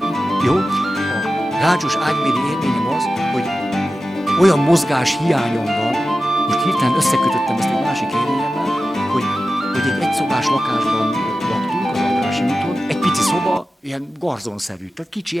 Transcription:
0.00 A3 D4 F4 D6
0.13 G2 D3 G3 B3 D4 G4 B5
0.27 G3 B3 D4 G4 C6
0.40 G2 D3 G3 B3 D4 G4 D6
0.55 G3 B3 D4 G4 E6
0.67 G3 B3 D4 G4 D6
0.82 G3 B3 D4 G4 F6
0.95 G2 D3 G3 B3 D4 G4 G6
1.11 G3 B3 D4 G4
1.22 D3 A3 D4 E4 G5
1.38 A3 D4 E4
1.51 D3 A3 D4 E4 A5
1.66 A3 D4 E4 C6
1.78 D3 A3 D4 E4
1.82 D6
1.93 A3 D4 E4
2.07 D3 A3 D4 E4 D6
2.21 A3 D4 E4
2.34 E2 B2 E3 G3 B3 G4 B5
2.48 E3 G3 B3 G4
2.61 E2 B2 E3 G3 B3 G4
2.65 B5
2.75 E3 G3 B3 G4
2.89 E3 G3 B3 G4 A5
3.04 E3 G3 B3 G4 G5
3.16 E2 B2 E3 G3 B3 G4 G5
3.33 E3 G3 B3 G4
3.44 G2 D3 G3 B3 D4 G4 F5
3.60 G3 B3 D4 G4
3.72 G2 D3 G3 B3 D4 G4 G5
3.87 G3 B3 D4 G4
4.00 G3 B3 D4 G4
4.15 G3 B3 D4 G4
4.26 G2 D3 G3 B3 D4 G4 D6
4.42 G3 B3 D4 G4 D6
4.54 D3 A3 D4 F4 A5
4.68 A3 D4 F4
4.82 D3 A3 D4 F4
4.96 A3 D4 F4
5.08 D3 A3 D4 F4
5.24 A3 D4 F4
5.37 D3 A3 D4 F4
5.52 A3 D4 F4
5.65 D3 A3 D4 F4 F5
5.81 A3 D4 F4
5.93 D3 A3 D4 F4 A5
6.07 A3 D4 F4 C6
6.20 D3 A3 D4 F4 D6
6.37 A3 D4 F4
6.48 D3 A3 D4 F4 D6
6.63 A3 D4 F4
6.75 C3 E3 G3 C4 E4 C6
6.92 G3 C4 E4
7.03 C3 E3 G3 C4 E4 C6
7.19 G3 C4 E4
7.29 E3 G3 C4 E4 A5
7.46 G3 C4 E4 G5
7.57 C3 E3 G3 C4 E4 G5
7.73 G3 C4 E4
7.83 D3 A3 D4 F4 A5
7.99 A3 D4 F4
8.12 D3 A3 D4 F4 C6
8.25 A3 D4 F4 B5
8.38 D3 A3 D4 F4 A5
8.53 A3 D4 F4 B5
8.65 D3 A3 D4 F4 C6
8.78 F4 D6 E6
8.82 A3 D4
8.94 G2 D3 G3 B3 D4 G4 B5
9.07 G3 B3 D4 G4 C6
9.20 G2 D3 G3 B3 D4 G4 D6
9.35 G3 B3 D4 G4 E6
9.45 G3 B3 D6 E6
9.49 D4 G4
9.60 G3 B3 D4 G4 F6
9.73 G2 D3 G3 B3 D4 G4 G6
9.87 G3 B3 D4 G4
10.01 D3 A3 D4 E4 G5
10.16 A3 D4 E4
10.28 D3 A3 D4 E4 A5
10.44 A3 D4 E4 C6
10.55 D3 A3 D4 E4 D6
10.71 A3 D4 E4
10.84 D3 A3 D4 E4 D6
11.00 A3 D4 E4
11.13 E2 B2 E3 G3 B3 G4 B5
11.28 E3 G3 B3 G4
11.40 E2 B2 E3 G3 B3 G4 B5
11.54 E3 G3 B3 G4
11.68 E3 G3 B3 G4 A5
11.82 E3 G3 B3 G4 G5
11.94 E2 B2 E3 G3 B3 G4 G5
12.09 E3 G3 B3 G4
12.22 G2 D3 G3 B3 D4 G4 F5
12.36 G3 B3 D4 G4
12.48 G2 D3 G3 B3 D4 G4 G5
12.64 G3 B3 D4 G4
12.76 G3 B3 D4 G4
12.92 G3 B3 D4 G4
13.02 G2 D3 G3 B3 D4 G4 D6
13.16 G3 B3 D4 G4 D6
13.28 D3 A3 D4 F4 A5
13.43 A3 D4 F4

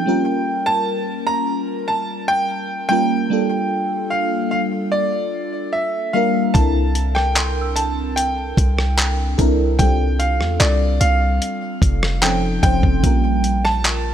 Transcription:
Already playing: G5
0.06 G3 A#3 C#4 F4 A#4
0.66 A5
1.27 A#5
1.88 A5
2.28 G5
2.89 G3 A#3 C#4 F4 A#4 G5
3.30 G3 A#3 D4 F4 A4
4.10 F5
4.51 F5
4.92 D5
5.73 E5
6.13 G3 A#3 D4 F4 A#4 F5
6.54 C2 C4 D4 E4 A4 A#4 A5, kick, closed hi-hat
6.95 closed hi-hat
7.15 G5, cross-stick
7.36 C6, clap, closed hi-hat
7.61 E6
7.76 A5, closed hi-hat
8.16 G5, closed hi-hat
8.57 C2, kick, closed hi-hat
8.79 cross-stick
8.98 clap, closed hi-hat
9.38 C2 C4 D4 E4 A4 A#4, kick, closed hi-hat
9.79 C2 G3 C4 D4 F4 A4 G5, kick, closed hi-hat
10.19 F5, closed hi-hat
10.40 E2, cross-stick
10.60 C2 D5, clap, closed hi-hat
11.01 C2 F5, closed hi-hat
11.42 closed hi-hat
11.82 F1, kick, closed hi-hat
12.03 cross-stick
12.22 F3 C4 C#4 D#4 A4 G5, clap, closed hi-hat
12.62 F1 F3 C4 C#4 D#4 C5 G5, kick, closed hi-hat
12.83 F1, kick
13.03 A#1 G3 A#3 C#4 F4 A#4, kick, closed hi-hat
13.44 closed hi-hat
13.65 A5, cross-stick
13.85 clap, closed hi-hat

